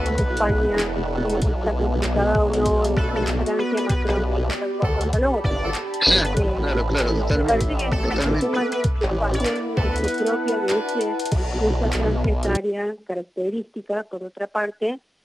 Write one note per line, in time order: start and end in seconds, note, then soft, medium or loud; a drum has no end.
0.00 0.16 D2 loud
0.00 2.42 E4 medium
0.00 0.75 B4 loud
0.00 2.43 B4 medium
0.00 2.42 F#5 medium
0.06 2.42 A5 medium
0.06 closed hi-hat soft
0.18 0.65 B1 medium
0.18 kick loud
0.18 closed hi-hat medium
0.37 closed hi-hat medium
0.49 kick medium
0.68 1.40 E1 loud
0.80 clap loud
0.80 closed hi-hat medium
1.30 closed hi-hat soft
1.42 2.02 B1 loud
1.42 4.90 B3 medium
1.42 kick loud
1.42 closed hi-hat medium
1.86 7.37 D5 medium
2.04 2.33 B1 medium
2.04 clap loud
2.04 closed hi-hat medium
2.21 3.90 F#4 medium
2.35 2.95 B1 loud
2.35 kick loud
2.35 cross-stick soft
2.53 closed hi-hat soft
2.66 kick medium
2.66 closed hi-hat medium
2.85 closed hi-hat medium
2.97 3.26 B1 loud
2.97 3.25 C#4 medium
2.97 3.25 D4 medium
2.97 3.09 A4 medium
2.97 3.25 A4 medium
2.97 3.25 B4 medium
2.97 kick loud
3.15 3.23 A4 medium
3.27 3.43 B1 loud
3.27 clap loud
3.27 closed hi-hat medium
3.46 closed hi-hat soft
3.59 3.71 B4 medium
3.59 cross-stick soft
3.77 3.85 B4 medium
3.77 closed hi-hat soft
3.89 7.37 G4 medium
3.89 4.01 B4 medium
3.89 kick loud
3.89 closed hi-hat medium
4.08 4.49 B1 loud
4.08 4.16 B4 medium
4.08 clap soft
4.48 9.67 B5 medium
4.48 clap loud
4.82 5.11 D2 loud
4.82 5.02 B3 medium
4.82 5.02 F#4 medium
4.82 5.02 G4 medium
4.82 5.02 A4 medium
4.82 kick loud
5.01 7.37 A5 medium
5.01 closed hi-hat medium
5.13 kick loud
5.13 closed hi-hat medium
5.44 5.73 G1 loud
5.44 5.69 D5 medium
5.44 kick medium
5.63 5.77 B3 medium
5.63 5.77 F#4 medium
5.63 5.77 G4 medium
5.63 5.77 A4 medium
5.75 clap loud
5.75 closed hi-hat medium
5.94 closed hi-hat soft
6.06 6.35 G1 medium
6.06 6.18 B4 medium
6.25 6.32 B4 medium
6.25 closed hi-hat soft
6.37 6.97 A1 loud
6.37 9.85 A4 medium
6.37 kick loud
6.37 closed hi-hat medium
6.66 9.85 E5 loud
6.99 7.28 A1 loud
6.99 clap loud
6.99 closed hi-hat medium
7.22 9.85 D6 loud
7.30 7.90 A1 loud
7.30 kick loud
7.30 cross-stick soft
7.48 closed hi-hat soft
7.60 kick medium
7.60 closed hi-hat medium
7.79 closed hi-hat soft
7.91 8.20 A1 loud
7.91 8.20 B3 medium
7.91 8.20 D4 medium
7.91 8.20 G4 medium
7.91 8.20 A4 medium
7.91 8.04 A4 loud
7.91 kick loud
8.10 8.18 A4 medium
8.22 8.38 A1 loud
8.22 clap loud
8.22 closed hi-hat medium
8.41 closed hi-hat soft
8.53 8.65 B4 medium
8.53 cross-stick soft
8.72 8.80 B4 medium
8.72 closed hi-hat soft
8.84 12.32 E4 medium
8.84 kick loud
8.84 closed hi-hat medium
9.03 9.44 A1 loud
9.03 clap soft
9.28 12.32 F#5 medium
9.34 9.55 D5 medium
9.34 closed hi-hat soft
9.40 closed hi-hat soft
9.46 clap loud
9.46 closed hi-hat medium
9.52 12.32 B4 medium
9.52 closed hi-hat soft
9.77 10.06 D2 loud
9.77 9.97 D4 medium
9.77 9.97 E4 medium
9.77 9.97 F#4 medium
9.77 9.97 A4 medium
9.77 10.65 B4 loud
9.77 kick loud
9.96 closed hi-hat soft
9.98 12.32 A5 medium
9.98 closed hi-hat soft
10.04 closed hi-hat soft
10.08 closed hi-hat medium
10.14 closed hi-hat soft
10.18 closed hi-hat soft
10.27 closed hi-hat medium
10.48 closed hi-hat soft
10.70 10.98 D4 medium
10.70 10.98 E4 medium
10.70 10.98 F#4 medium
10.70 10.98 B4 medium
10.70 clap loud
10.70 closed hi-hat medium
10.89 closed hi-hat soft
11.01 closed hi-hat medium
11.19 closed hi-hat medium
11.25 closed hi-hat medium
11.31 11.92 B1 loud
11.31 12.57 B3 medium
11.31 kick loud
11.31 closed hi-hat medium
11.31 crash medium
11.87 12.57 F#4 medium
11.93 12.23 B1 loud
11.93 clap loud
11.93 closed hi-hat medium
12.24 12.57 B1 loud
12.24 kick loud
12.24 cross-stick soft
12.43 12.57 D5 medium
12.43 closed hi-hat medium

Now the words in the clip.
España eh, está complicada o no, de si en Francia Macron dijo tal cosa o tal otra. Claro, eh, claro, claro, totalmente. Me parece que es una cuestión más de preocupación este, propia de ese de esa franja etaria característica, por otra parte,